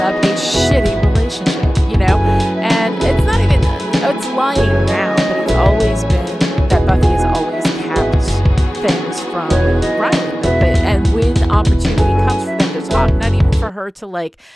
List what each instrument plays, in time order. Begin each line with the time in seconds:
Already playing: upright piano E3 B3 D#4 F#4 G#4 B4, string section F#3 B3 F#4 G#4, flute D#5
0.23 snare, closed hi-hat
0.53 upright bass E1, upright piano D#3 E3 B3 F#4 B4, flute E5, closed hi-hat
0.71 kick
0.85 upright bass G#1, closed hi-hat
1.03 kick
1.15 kick, closed hi-hat
1.33 closed hi-hat
1.46 snare, closed hi-hat
1.63 kick
1.75 kick, closed hi-hat
1.94 upright bass G1, kick
2.07 upright bass F#1, upright piano F#3 C#4 E4 G#4 A4 B4, string section F#3 A3 E4 B4 G#5, flute G#5, kick, closed hi-hat
2.25 upright piano F#3 C#4 E4 G#4 A4 B4
2.40 closed hi-hat
2.56 flute E5
2.70 snare, closed hi-hat
2.99 upright bass E1, upright piano F#3 C#4 E4 G#4 A4 B4, flute E5, closed hi-hat
3.19 kick
3.33 upright bass F#1, closed hi-hat
3.51 kick
3.63 kick, closed hi-hat
3.80 closed hi-hat
3.93 snare, closed hi-hat
4.23 closed hi-hat
4.55 upright bass F#1, upright piano F#3 C#4 E4 G#4 A4 C#5, string section C#5, flute C#5, closed hi-hat
4.71 upright piano F#3 C#4 E4 G#4 A4 B4
4.80 upright piano C#5
4.87 flute D#5, closed hi-hat
5.17 snare, closed hi-hat
5.45 upright bass B1, upright piano F#3 C#4 E4 G#4 A4 B4, flute E5, closed hi-hat
5.66 kick
5.80 upright bass A1, closed hi-hat
6.10 kick, closed hi-hat
6.27 closed hi-hat
6.41 snare, closed hi-hat
6.58 kick
6.70 upright bass E1, upright piano E3 B3 D#4 F#4 G#4, string section F#3 B3 F#4 G#4, kick, closed hi-hat
6.89 kick
7.00 upright piano E3 B3 D#4 F#4 G#4, flute G#5, kick, closed hi-hat
7.17 upright piano E3 B3 D#4 F#4 B4
7.35 closed hi-hat
7.52 flute E5
7.65 snare, closed hi-hat
7.94 upright bass G#1, upright piano E3 B3 D#4 F#4 G#4, flute E5, closed hi-hat
8.14 kick
8.27 upright bass F#1, closed hi-hat
8.45 kick
8.58 kick, closed hi-hat
8.75 closed hi-hat
8.88 snare, closed hi-hat
9.18 closed hi-hat
9.48 upright bass E1, upright piano E3 B3 D#4 F#4 B4, flute C#5, closed hi-hat
9.64 upright piano E3 B3 D#4 F#4 G#4
9.81 flute D#5, closed hi-hat
10.12 snare, closed hi-hat
10.43 upright bass E1, upright piano B3 E4 F#4 B4, flute E5, closed hi-hat
10.61 kick
10.74 upright bass E2, kick, closed hi-hat
10.91 kick
11.05 upright bass D#2, kick, closed hi-hat
11.22 kick, closed hi-hat
11.36 upright bass E2, kick, closed hi-hat
11.53 kick
11.65 upright bass E1, kick, closed hi-hat
11.85 snare
11.97 upright bass F#1, upright piano F#3 C#4 E4 G#4 A4 B4, flute G#5, kick, closed hi-hat
12.15 upright piano F#3 C#4 E4 G#4 A4 B4
12.30 closed hi-hat
12.46 flute E5
12.60 snare, closed hi-hat
12.89 upright bass E1, upright piano F#3 C#4 E4 G#4 A4 B4, flute E5, closed hi-hat
13.08 kick
13.22 upright bass F#1, closed hi-hat
13.40 kick
13.52 kick, closed hi-hat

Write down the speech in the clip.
up a shitty relationship, you know? And it's not even, uh, it's lying now, but it's always been that Buffy has always kept things from Riley that they and when opportunity comes for them to talk, not even for her to like